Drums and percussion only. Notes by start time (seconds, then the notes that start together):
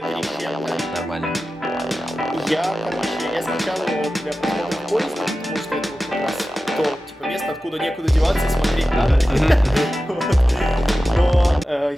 0.23 kick, snare, closed hi-hat
0.40 closed hi-hat
0.68 closed hi-hat
0.79 kick, snare, closed hi-hat
0.96 closed hi-hat
1.35 kick, snare, closed hi-hat
1.80 closed hi-hat
1.91 kick, snare, closed hi-hat
2.08 closed hi-hat
2.47 kick, snare, closed hi-hat
2.64 closed hi-hat
2.92 cross-stick
3.03 kick, snare, closed hi-hat
3.20 closed hi-hat
3.59 kick, snare, closed hi-hat
3.76 closed hi-hat
3.87 snare
4.04 closed hi-hat
4.15 kick, snare, closed hi-hat
4.32 closed hi-hat
4.43 snare
4.48 snare
4.52 snare
4.56 snare
4.71 kick, snare, closed hi-hat
4.88 closed hi-hat
5.00 snare
5.16 closed hi-hat
5.28 kick, snare, closed hi-hat
5.44 closed hi-hat
5.56 snare
5.84 kick, snare, closed hi-hat
6.00 snare, closed hi-hat
6.28 snare, closed hi-hat
6.40 kick, snare, closed hi-hat
6.56 snare, closed hi-hat
6.68 snare
6.84 snare
8.08 kick, closed hi-hat, crash
8.25 closed hi-hat
8.64 snare, closed hi-hat
8.81 closed hi-hat
9.09 kick
9.20 closed hi-hat
9.37 closed hi-hat
9.48 kick
9.65 closed hi-hat
9.76 snare, closed hi-hat
9.93 closed hi-hat
10.21 closed hi-hat
10.32 kick, closed hi-hat
10.49 closed hi-hat
10.77 cross-stick
10.89 snare, closed hi-hat
11.05 closed hi-hat
11.16 kick
11.33 kick
11.45 closed hi-hat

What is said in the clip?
3 с чем-то. Нормально. Я, короче, я скачал его для просмотра в поезде, потому что это вот как раз то, типа, место, откуда некуда деваться и смотреть надо. Вот. Но э,